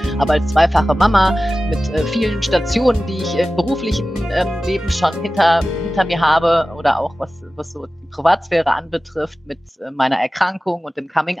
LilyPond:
<<
  \new Staff \with { instrumentName = "Sitar" } { \time 4/4 \key f \minor \tempo 4 = 124 aes'4 r4. f''8 ees''8 c''8 | des''8 bes'8 f'8 des'8 c'8 f8 r4 | r8 f'8 \tuplet 3/2 { aes'8 c''8 bes'8 } aes'4.~ aes'16 r16 | r1 |
r1 | }
  \new Staff \with { instrumentName = "Nylon-string guitar" } { \time 4/4 \key f \minor << { <aes c' f'>4 r8 <aes c' f'>4 <aes c' f'>4. | <des' aes' c''>4 <des' aes' c''>4. <des' aes' c''>4 <des' aes' c''>8 | <des' aes' c''>8 r8 <des' aes' c''>4. <des' aes' c''>4 <f ees' aes' bes'>8~ | <f ees' aes' bes'>1~ |
<f ees' aes' bes'>1 | } \\ { des2 aes,2 | bes2 f2 | bes2 f4. r8 | r1 |
r1 | } >> }
  \new Staff \with { instrumentName = "Upright bass" } { \clef bass \time 4/4 \key f \minor des,16 r16 des,4. aes,,4. des,16 r16 | bes,,16 r16 bes,,4. f,4. bes,,16 r16 | bes,,16 r16 bes,,4. f,4. f,,8~ | f,,1~ |
f,,1 | }
  \new DrumStaff \with { instrumentName = "Drums" } \drummode { \time 4/4 <hh bd>8 <hh ss>8 hh8 <hh bd>8 <hh bd ss>8 hh8 hh8 <hh bd>8 | <hh bd ss>8 hh8 hh8 <hh bd ss>8 <hh bd>8 hh8 <hh ss>8 hh8 | <hh bd>8 <hh ss>8 hh8 <hh bd>8 <hh bd ss>8 hh8 hh8 <cymc bd>8 | r4 r4 r4 r4 |
r4 r4 r4 r4 | }
>>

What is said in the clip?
Aber als zweifache Mama mit äh, vielen Stationen, die ich im beruflichen ähm, Leben schon hinter, hinter mir habe oder auch was, was so die Privatsphäre anbetrifft mit äh, meiner Erkrankung und dem Coming